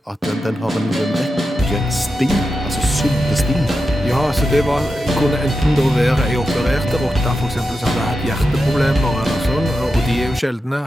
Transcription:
0.22 snare
0.68 snare
0.91 D5, snare
1.14 snare
1.37 snare
1.59 B0 B1 B3 F#4 B4 F#5, kick, open hi-hat
1.80 B0 B1
2.00 open hi-hat
2.29 C1 C2, snare, open hi-hat
2.70 open hi-hat
2.83 D1 D2, kick
2.96 D5, open hi-hat
3.38 B0 B1, kick, open hi-hat
3.54 B0 B1
3.67 D5, snare, open hi-hat
3.88 G1 G2, kick
4.09 B0 B1, open hi-hat
4.37 B0 B1 E5, kick, open hi-hat
4.58 B0 B1
4.78 open hi-hat
5.06 C1 C2 D5, snare, open hi-hat
5.47 F#5, open hi-hat
5.62 D1 D2, kick
5.76 open hi-hat
6.17 B0 B1, kick, open hi-hat
6.31 B0 B1
6.46 D5, snare, open hi-hat
6.66 G1 G2, kick
6.86 B0 B1, open hi-hat
7.15 B0 B1 F#5, kick, open hi-hat
7.35 B0 B1
7.57 open hi-hat
7.85 C1 C2, snare, open hi-hat
8.26 open hi-hat
8.40 D1 D2, kick
8.54 D5, open hi-hat
8.95 B0 B1, kick, open hi-hat
9.10 B0 B1
9.24 D5, snare, open hi-hat
9.44 G1 G2, kick
9.65 B0 B1, open hi-hat
9.94 B0 B1 F#5, kick, open hi-hat
10.14 B0 B1
10.35 open hi-hat

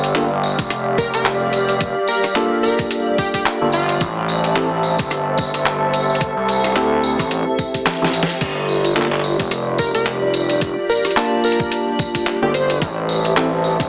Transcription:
Already playing: G1 G4 A4 D5 F5 E6
0.04 closed hi-hat, tambourine
0.15 G1 A#3 D4 F4 A4, clap, closed hi-hat, tambourine
0.44 tambourine
0.59 F1, kick, closed hi-hat, tambourine
0.70 cross-stick, closed hi-hat, tambourine
0.98 A#4, kick, tambourine
1.14 F1 A#4, closed hi-hat, tambourine
1.25 clap, closed hi-hat, tambourine
1.53 closed hi-hat, tambourine
1.69 closed hi-hat, tambourine
1.81 kick, closed hi-hat, tambourine
2.08 A#4, tambourine
2.24 cross-stick, closed hi-hat, tambourine
2.36 A#3 D4 F4 A4, clap, closed hi-hat, tambourine
2.63 A#4, tambourine
2.78 kick, closed hi-hat, tambourine
2.90 closed hi-hat, tambourine
3.18 G4, kick, tambourine
3.34 G4, kick, closed hi-hat, tambourine
3.46 clap, closed hi-hat, tambourine
3.61 G1 A#3 D4 F4 A4
3.72 F4, closed hi-hat, tambourine
3.89 closed hi-hat, tambourine
4.00 A1 G4 A4 C5 E5 A5, kick, closed hi-hat, tambourine
4.29 tambourine
4.43 E5, closed hi-hat, tambourine
4.55 A1 C4 E4 G4 A4, clap, closed hi-hat, tambourine
4.83 tambourine
4.98 G1, kick, closed hi-hat, tambourine
5.10 cross-stick, closed hi-hat, tambourine
5.38 kick, tambourine
5.54 G1, closed hi-hat, tambourine
5.66 clap, closed hi-hat, tambourine
5.94 closed hi-hat, tambourine
6.10 tambourine
6.15 closed hi-hat
6.20 kick, closed hi-hat, tambourine
6.37 C2
6.49 closed hi-hat, tambourine
6.64 cross-stick, closed hi-hat, tambourine
6.67 cross-stick
6.72 C4 E4 G4 A4, cross-stick
6.76 D2, cross-stick, clap, closed hi-hat
6.85 cross-stick
7.03 tambourine
7.19 A1, kick, cross-stick, closed hi-hat, tambourine
7.31 closed hi-hat, tambourine
7.59 kick, tambourine
7.74 kick, closed hi-hat, tambourine
7.86 snare, clap, closed hi-hat, tambourine
8.02 A1 C4 E4 G4 A4, snare
8.13 closed hi-hat, tambourine
8.23 snare
8.29 closed hi-hat, tambourine
8.41 G1 F4 G4 D5, kick, closed hi-hat, crash, tambourine
8.59 D5
8.69 tambourine
8.85 closed hi-hat, tambourine
8.96 G1 A#3 D4 F4 A4, clap, closed hi-hat
9.01 clap
9.05 clap
9.12 clap
9.15 clap
9.20 clap, tambourine
9.40 F1, kick, closed hi-hat, tambourine
9.51 cross-stick, closed hi-hat, tambourine
9.78 A#4, kick, tambourine
9.94 F1 A#4, closed hi-hat, tambourine
10.06 clap, closed hi-hat, tambourine
10.34 closed hi-hat, tambourine
10.49 closed hi-hat, tambourine
10.61 kick, closed hi-hat
10.89 A#4, tambourine
11.05 cross-stick, closed hi-hat, tambourine
11.11 closed hi-hat
11.17 A#3 D4 F4 A5, clap, closed hi-hat, tambourine
11.24 closed hi-hat
11.44 A#4, tambourine
11.52 closed hi-hat
11.60 kick, tambourine
11.71 closed hi-hat, tambourine
11.99 kick, tambourine
12.15 kick, closed hi-hat, tambourine
12.27 clap, closed hi-hat
12.42 G1 A#3 D4 F4 G4 A4
12.54 C5, closed hi-hat, tambourine
12.70 closed hi-hat, tambourine
12.81 A1 G4 A4 C5 E5 A5, kick, closed hi-hat, tambourine
13.07 E5, tambourine
13.24 closed hi-hat, tambourine
13.37 A1 C4 E4 G4 A4, clap, closed hi-hat, tambourine
13.64 tambourine
13.80 G1, kick, closed hi-hat, tambourine

